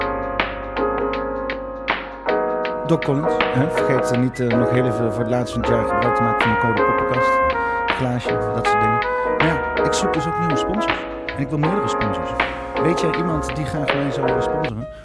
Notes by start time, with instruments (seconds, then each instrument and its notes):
Already playing: felt piano F3 A#3 C4 C#4 G#4
0.01 closed hi-hat, shaker
0.22 shaker
0.39 snare, clap, closed hi-hat, shaker
0.63 shaker
0.76 felt piano F3 A#3 C4 C#4 G#4, closed hi-hat, shaker
0.98 sub bass F#1, felt piano F3 A#3 C4 C#4 G#4, kick, shaker
1.13 closed hi-hat, shaker
1.35 shaker
1.50 sub bass G#1, kick, closed hi-hat, shaker
1.76 shaker
1.88 snare, clap, closed hi-hat, shaker
2.11 shaker
2.26 sub bass G#1, felt piano F#3 A#3 B3 D#4 G#4, closed hi-hat, shaker
2.49 shaker
2.63 closed hi-hat, shaker
2.85 shaker
3.02 closed hi-hat, shaker
3.22 felt piano F#3 A#3 B3 D#4, shaker
3.27 felt piano A#4
3.40 snare, clap, closed hi-hat, shaker
3.63 shaker
3.75 felt piano F#3 A#3 B3 D#4 G#4, closed hi-hat, shaker
3.96 sub bass B1, felt piano F#3 A#3 B3 D#4 B4, kick, shaker
4.13 sub bass C#2, kick, closed hi-hat, shaker
4.34 shaker
4.50 felt piano E3 B3 C#4 D#4 F#4, closed hi-hat, shaker
4.61 felt piano G#4
4.75 sub bass B1, kick, shaker
5.63 sub bass A#1, felt piano F3 A#3 C4 C#4 G#4, kick, closed hi-hat, shaker
5.86 flugelhorn F4, shaker
6.02 flugelhorn G#4, closed hi-hat, shaker
6.22 shaker
6.40 flugelhorn A#4, snare, clap, closed hi-hat, shaker
6.63 shaker
6.76 felt piano F3 A#3 C4 C#4 G#4, flugelhorn C5, closed hi-hat, shaker
6.98 sub bass F#1, felt piano F3 A#3 C4 C#4 G#4, kick, shaker
7.14 flugelhorn C5, closed hi-hat, shaker
7.35 shaker
7.50 sub bass G#1, flugelhorn A#4, kick, closed hi-hat, shaker
7.76 shaker
7.88 snare, clap, closed hi-hat, shaker
8.11 shaker
8.24 sub bass G#1, felt piano F#3 A#3 B3 D#4 G#4, shaker
8.29 closed hi-hat
8.49 shaker
8.63 flugelhorn G#4, closed hi-hat, shaker
8.85 shaker
9.02 flugelhorn B4, closed hi-hat, shaker
9.22 felt piano F#3 A#3 B3, shaker
9.26 felt piano D#4 A#4
9.39 flugelhorn A#4, snare, clap, closed hi-hat, shaker
9.63 shaker
9.75 felt piano F#3 A#3 B3 D#4 G#4, closed hi-hat, shaker
9.98 sub bass B1, felt piano F#3 A#3 B3 D#4, flugelhorn F#4, kick, shaker
10.02 felt piano G#4
10.13 sub bass C#2, flugelhorn G#4, kick, closed hi-hat, shaker
10.35 shaker
10.49 felt piano E3 B3 C#4 D#4 G#4, closed hi-hat, shaker
10.74 sub bass B1, flugelhorn E4, kick, shaker
10.88 snare, clap, closed hi-hat, shaker
11.10 shaker
11.26 sub bass G#1, closed hi-hat, shaker
11.48 shaker
11.62 sub bass A#1, felt piano F3 A#3 C4 C#4, kick, closed hi-hat, shaker
11.67 felt piano G4
11.73 felt piano G#4
11.85 shaker
12.01 closed hi-hat, shaker
12.22 shaker
12.39 snare, clap, closed hi-hat, shaker
12.62 shaker
12.75 felt piano F3 A#3 C4 C#4 G#4, closed hi-hat, shaker
12.97 sub bass G#1, felt piano F3 A#3 C4 C#4 G#4, kick, shaker
13.13 closed hi-hat, shaker
13.34 shaker
13.49 sub bass A#1, kick, closed hi-hat, shaker
13.74 felt piano A#4 D#5, shaker
13.88 felt piano G#4 C#5, snare, clap, closed hi-hat, shaker
14.10 felt piano F4 A#4, shaker
14.22 felt piano F#3 A#3 B3 D#4 G4, shaker
14.27 sub bass G#1, closed hi-hat
14.32 felt piano G#4
14.48 shaker
14.62 closed hi-hat, shaker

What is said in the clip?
Doc Collins. Hè? Vergeet niet uh, nog heel even voor het laatste van het jaar gebruik te maken van de code Poppenkast. Glaasje, dat soort dingen. Maar ja, ik zoek dus ook nieuwe sponsors. En ik wil meerdere sponsors. Weet jij iemand die graag mij zou willen sponsoren?